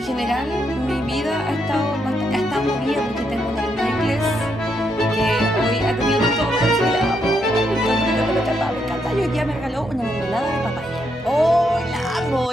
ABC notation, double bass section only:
X:1
M:3/4
L:1/8
Q:1/4=145
K:C#m
V:1 name="Double bass section" clef=bass
C,,6 | G,,,6 | C,,6 | A,,,6 |
[K:E] A,,, A,,, A,,, A,,, A,,, A,,, | ^A,,, A,,, A,,, A,,, A,,, A,,, | A,,,6 | B,,,4- B,,, z |
E,,,2 E,,,2 E,,,2 | E,,,2 E,,,2 E,,,2 |]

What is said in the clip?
general mi vida ha estado, ha estado movida porque tengo una alumna de inglés que hoy ha tenido tanto avance que la amo. Me encanta, me encanta, me encanta, me encanta. Y hoy día me regaló una mermelada de papaya. ¡Oh, la amo,